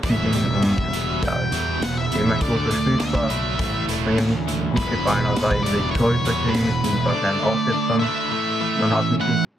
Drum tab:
HH |x-x-x-x-x-x-x-x-|x-x-x-x-x-x-x-x-|x-x-x-x-x-x-x-x-|----------------|
SD |----o-------o---|----o-------o---|----o-------o---|----------------|
BD |o----o--o-------|o----o--o-------|o----o--o-------|----------------|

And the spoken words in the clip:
Feeling und ja, es ist eben ein großer Spielspaß. Was eben nicht so gut gefallen hat, war eben die Torhüter-KI mit ein paar kleinen Aussetzern. Man hat nicht den